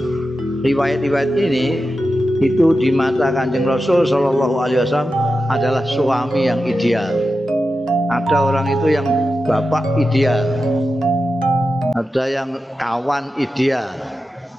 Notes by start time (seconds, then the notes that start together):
Already playing: E2 B3
0.00 B2 F#4
0.39 G#3 E4
0.79 B2 F#4
1.19 B3 G#4
1.58 B2 E4
1.98 G2 F#4
2.05 F#4
2.13 F#4
2.20 F#4
2.28 F#4
2.35 G3 F#4
2.43 F#4
2.50 F#4
2.57 F#4
2.64 F#4
2.71 F#4
2.76 B3 F#4
2.86 F#4
2.92 F#4
3.00 F#4
3.07 F#4
3.15 D3 G4
3.54 G3 B4
3.93 D3 F#4
4.33 B3 G4
4.73 D3 B4
5.12 A#2 G5
5.52 G#4 F5
5.91 C#4 C#5
6.31 F3 C5
6.69 G#3 A#4
7.09 G#4 C5
7.48 C#4 D#5
7.87 F3 F5
8.27 G#2 A#5
8.66 G#4 G#5
9.05 C4 F5
9.45 D#3 D#5
9.84 A#2 C#5
10.23 G#4 D#5
10.63 C4 C#5
11.02 F3 F5
11.42 C3 G5
11.82 A#3 D#5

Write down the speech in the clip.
riwayat-riwayat ini itu di mata Kanjeng Rasul sallallahu alaihi wasallam adalah suami yang ideal. Ada orang itu yang bapak ideal, ada yang kawan ideal,